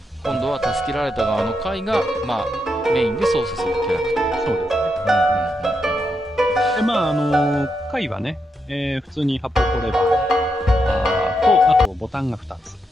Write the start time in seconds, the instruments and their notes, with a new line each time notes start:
0.25 charango C#5 E5
0.63 charango C#5 F#5
1.18 charango C#5 E5
1.38 charango A#4 C#5
1.93 charango A#4 C#5
2.02 charango C#5
2.08 charango C#5
2.15 charango C#5
2.23 charango C#5
2.30 charango C#5
2.39 charango C#5
2.46 charango C#5
2.53 charango C#5
2.66 charango E4 A4
2.84 charango F#4 A#4
3.21 charango A#4 C#5
3.58 charango F#4 A#4
3.66 charango A#4
3.74 charango A#4
3.82 charango A#4
3.89 charango A#4
3.98 charango A#4
4.04 charango A#4
4.16 charango E4 A4
4.32 charango F#4 A#4
4.70 charango C#5 E5
5.07 charango D5 F#5
5.63 charango C#5 E5
5.83 charango A4 D5
6.38 charango B4 D5
6.55 charango D5 F#5
6.94 charango C#5 E5
7.32 charango D5 F#5
9.56 charango A#4 C#5 F#5, bombo rim, bombo low
9.93 charango A#4 C#5 F#5
9.97 pan flute A#4
10.11 charango C#5 F#5, pan flute C#5
10.30 charango A#4 C#5 F#5, bombo rim
10.67 charango A#4 C#5 F#5, bombo low
10.86 pan flute C#5, charango C#5 F#5
11.05 charango A#4 C#5 F#5, pan flute E5, bombo rim
11.25 bombo rim
11.42 charango A#4 C#5 F#5, pan flute F#5
11.61 charango C#5 F#5
11.79 charango A#4 C#5 F#5, bombo rim, bombo low